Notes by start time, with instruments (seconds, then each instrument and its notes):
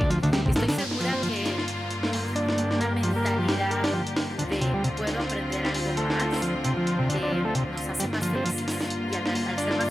Already playing: picked electric bass D2
0.00 transistor combo organ D4, kick
0.10 transistor combo organ F3, closed hi-hat
0.23 picked electric bass D2, transistor combo organ D3, closed hi-hat
0.32 transistor combo organ G3, snare, closed hi-hat
0.45 transistor combo organ C3, kick
0.56 picked electric bass A1, transistor combo organ A3, snare, closed hi-hat
0.68 transistor combo organ D3, snare, closed hi-hat
0.78 string section G2 D3 A#3 F4, transistor combo organ G3, closed hi-hat, downlifter
0.91 snare
1.00 transistor combo organ F3, closed hi-hat
1.13 transistor combo organ C4
1.23 transistor combo organ F3, closed hi-hat
1.36 closed hi-hat
1.46 snare, closed hi-hat
1.58 snare
1.68 closed hi-hat
1.90 closed hi-hat
2.03 snare
2.13 open hi-hat
2.35 transistor combo organ D4, closed hi-hat
2.49 snare
2.58 string section G4, closed hi-hat
2.71 snare
2.80 transistor combo organ A#3, closed hi-hat
3.03 transistor combo organ F3, closed hi-hat
3.16 transistor combo organ A#3
3.26 closed hi-hat
3.38 transistor combo organ F3
3.48 transistor combo organ G3, snare, open hi-hat
3.61 transistor combo organ G4
3.71 transistor combo organ A#3, closed hi-hat
3.84 transistor combo organ D4, snare, open hi-hat
3.93 transistor combo organ F3
4.07 closed hi-hat
4.16 snare, open hi-hat
4.38 string section D2 C4 F4, transistor combo organ D3, closed hi-hat
4.52 snare
4.61 transistor combo organ C3, closed hi-hat
4.74 transistor combo organ G3
4.84 transistor combo organ C3, closed hi-hat
4.97 closed hi-hat
5.07 snare, closed hi-hat
5.20 snare
5.30 closed hi-hat
5.52 closed hi-hat
5.65 snare
5.74 open hi-hat
5.97 transistor combo organ A3, closed hi-hat
6.10 snare
6.20 closed hi-hat
6.33 snare
6.42 transistor combo organ F3, closed hi-hat
6.64 transistor combo organ C3, closed hi-hat
6.77 transistor combo organ F3
6.87 closed hi-hat
6.99 transistor combo organ C3
7.09 transistor combo organ D3, closed hi-hat
7.23 transistor combo organ D4
7.32 transistor combo organ F3
7.45 transistor combo organ A3
7.55 transistor combo organ C3, closed hi-hat
7.77 closed hi-hat
7.99 string section G2 A#3 F4, transistor combo organ G3, closed hi-hat
8.13 snare
8.22 transistor combo organ F3, closed hi-hat
8.35 transistor combo organ C4
8.45 transistor combo organ F3, closed hi-hat
8.58 closed hi-hat
8.68 snare, closed hi-hat
8.81 snare
8.90 closed hi-hat
9.13 closed hi-hat
9.26 snare
9.35 open hi-hat
9.58 transistor combo organ D4, closed hi-hat
9.71 snare
9.81 closed hi-hat